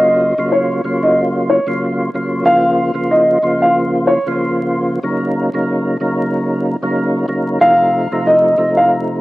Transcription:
0.00 0.34 C#3 loud
0.00 0.34 F#3 medium
0.00 0.34 A#3 medium
0.00 0.35 F4 loud
0.00 0.49 D#5 loud
0.38 0.81 C#3 medium
0.38 0.81 F#3 medium
0.38 0.81 A#3 medium
0.38 0.82 F4 loud
0.52 1.00 C#5 medium
0.84 1.60 C#3 medium
0.84 1.60 F#3 medium
0.84 1.60 A#3 medium
0.84 1.61 F4 loud
1.03 1.15 D#5 medium
1.50 1.66 C#5 medium
1.67 2.10 C#3 medium
1.67 2.10 F#3 medium
1.67 2.10 A#3 medium
1.67 2.11 F4 loud
2.14 2.43 C#3 medium
2.14 2.44 F#3 medium
2.14 2.44 A#3 medium
2.14 2.45 F4 medium
2.44 2.91 C#3 medium
2.44 2.92 F3 medium
2.44 2.92 A#3 medium
2.44 2.92 F4 loud
2.44 3.06 F5 loud
2.94 3.38 C#3 medium
2.94 3.38 F3 medium
2.94 3.38 A#3 medium
2.94 3.39 F4 medium
3.11 3.58 D#5 medium
3.42 4.18 C#3 medium
3.42 4.18 F3 medium
3.42 4.19 A#3 medium
3.42 4.19 F4 loud
3.62 3.74 F5 medium
4.07 4.24 C#5 medium
4.27 4.99 C#3 medium
4.27 4.99 F3 medium
4.27 4.99 A#3 medium
4.27 5.00 F4 loud
5.03 5.50 C#3 medium
5.03 5.50 F#3 medium
5.03 5.50 A#3 medium
5.03 5.50 D#4 loud
5.54 5.97 C#3 medium
5.54 5.97 F#3 medium
5.54 5.97 A#3 medium
5.54 5.98 D#4 loud
6.00 6.76 C#3 medium
6.00 6.76 F#3 medium
6.00 6.76 A#3 medium
6.00 6.77 D#4 loud
6.82 7.26 C#3 loud
6.82 7.26 F#3 medium
6.82 7.26 A#3 medium
6.82 7.26 D#4 loud
7.28 7.59 C#3 medium
7.28 7.59 F#3 medium
7.28 7.59 A#3 medium
7.28 7.60 D#4 medium
7.61 8.08 A3 medium
7.61 8.08 D#4 loud
7.61 8.22 F5 loud
8.12 8.55 C3 medium
8.12 8.55 F3 medium
8.12 8.55 A3 medium
8.12 8.56 D#4 loud
8.27 8.74 D#5 medium
8.58 9.21 C3 medium
8.58 9.21 F3 medium
8.58 9.21 A3 medium
8.58 9.21 D#4 medium
8.77 8.90 F5 medium

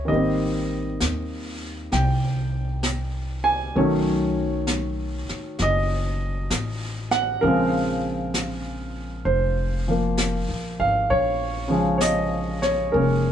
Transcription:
0.00 0.12 C#4 soft
0.00 0.10 E4 soft
0.00 0.10 C#5 medium
0.00 0.08 D#5 medium
0.05 0.97 G#1 medium
0.05 3.74 D#3 soft
0.05 3.76 G3 soft
0.05 1.58 D#5 medium
0.05 brush sweep soft
0.11 3.77 A#3 soft
0.15 3.79 C4 soft
1.00 1.88 D#2 medium
1.00 brush sweep soft
1.00 snare soft
1.00 hi-hat pedal soft
1.92 3.72 C2 medium
1.92 3.50 G5 medium
1.92 brush sweep soft
1.92 snare soft
2.83 brush sweep soft
2.83 snare soft
2.83 hi-hat pedal soft
3.44 3.73 G#5 medium
3.76 5.25 B1 medium
3.76 7.42 D#3 soft
3.76 7.42 F#3 soft
3.76 7.42 A3 soft
3.76 7.43 C#4 soft
3.76 5.25 C#5 medium
3.76 brush sweep soft
4.67 brush sweep soft
4.67 snare soft
4.67 hi-hat pedal soft
5.29 muted upright bass stroke soft
5.29 snare soft
5.59 6.47 F#1 medium
5.59 7.09 D#5 medium
5.59 brush sweep soft
5.59 snare soft
6.50 7.38 A1 medium
6.50 brush sweep soft
6.50 snare soft
6.50 hi-hat pedal soft
7.11 7.43 F#5 medium
7.11 snare soft
7.41 9.21 A#1 medium
7.41 11.08 C#3 medium
7.41 9.87 F3 soft
7.41 9.30 A#4 medium
7.41 brush sweep soft
7.46 11.10 G#3 soft
7.46 11.11 C4 medium
8.34 brush sweep soft
8.34 snare soft
8.34 hi-hat pedal soft
9.25 10.43 F1 medium
9.25 10.13 C5 medium
9.25 brush sweep soft
9.88 11.09 F3 soft
9.88 11.10 A#3 soft
10.18 brush sweep soft
10.18 snare soft
10.18 hi-hat pedal soft
10.49 10.76 A#1 soft
10.80 11.07 G#1 medium
10.80 11.10 F5 medium
11.09 12.89 A#1 medium
11.09 11.96 C#5 medium
11.09 brush sweep soft
11.68 13.32 C#3 soft
11.68 13.32 F3 soft
11.68 12.91 G#3 soft
11.98 12.01 C#5 medium
11.98 12.58 D#5 medium
11.98 brush sweep soft
11.98 snare soft
11.98 hi-hat pedal soft
12.62 12.93 C#5 medium
12.62 snare soft
12.92 13.32 F1 medium
12.92 13.32 G#3 soft
12.92 13.32 A#3 soft
12.92 13.32 C#4 soft
12.92 13.32 A#4 medium
12.92 brush sweep soft

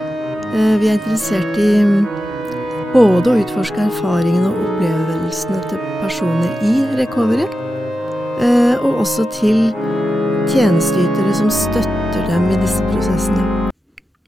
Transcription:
0.00 0.13 D#3 medium
0.00 1.13 D#4 soft
0.00 0.33 D#5 loud
0.17 0.34 C3 medium
0.36 0.53 G#2 medium
0.36 1.15 D#5 loud
0.58 0.74 C3 medium
0.78 0.95 C#3 medium
0.99 1.15 D#3 medium
1.20 1.54 E3 medium
1.20 1.99 C#5 loud
1.62 1.78 F#3 medium
1.82 1.98 E3 medium
2.03 2.19 D#3 medium
2.03 3.64 D#4 soft
2.03 2.82 B4 loud
2.24 2.41 C#3 medium
2.44 2.61 B2 medium
2.65 2.82 D#3 medium
2.84 3.20 B2 medium
2.84 3.20 B4 loud
3.26 3.44 C#3 medium
3.26 3.61 F#4 loud
3.46 3.64 D#3 medium
3.67 3.85 E3 medium
3.67 4.47 G#4 loud
3.86 4.04 D#3 medium
4.06 4.24 C#3 medium
4.27 4.45 B2 medium
4.47 4.83 F#3 medium
4.47 7.00 D#4 soft
4.47 5.70 A4 medium
4.90 5.25 E3 medium
5.32 5.68 D#3 medium
5.74 6.11 C#3 medium
5.74 6.11 D#5 medium
6.17 6.54 B2 medium
6.17 7.03 C#5 medium
6.60 6.99 A2 medium
7.05 7.44 G#2 medium
7.05 9.68 D#4 soft
7.05 9.24 C5 medium
7.49 7.88 C3 medium
7.95 8.81 D#3 medium
8.84 9.22 D#3 medium
9.28 9.66 C3 medium
9.73 11.43 C#3 medium
9.73 11.43 E3 soft
9.73 11.43 G#3 soft
9.73 11.42 C#4 soft
9.73 10.58 G#4 medium
10.61 11.44 C#5 medium
11.45 12.27 F#1 medium
11.45 12.27 F#2 medium
11.45 12.27 F#3 soft
11.45 12.27 A3 soft
11.45 12.27 D#4 soft
11.45 12.27 D#5 medium
12.30 13.71 G#1 medium
12.30 13.71 G#2 medium
12.30 13.71 F#3 soft
12.30 13.71 G#3 soft
12.30 13.71 C4 soft
12.30 12.90 C5 medium
12.91 13.09 A4 medium
13.12 13.71 G#4 medium

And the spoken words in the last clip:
Eh, vi er interessert i både å utforske erfaringene og opplevelsene til personer i recovery, eh, og også til tjenesteytere som støtter dem i disse prosessene.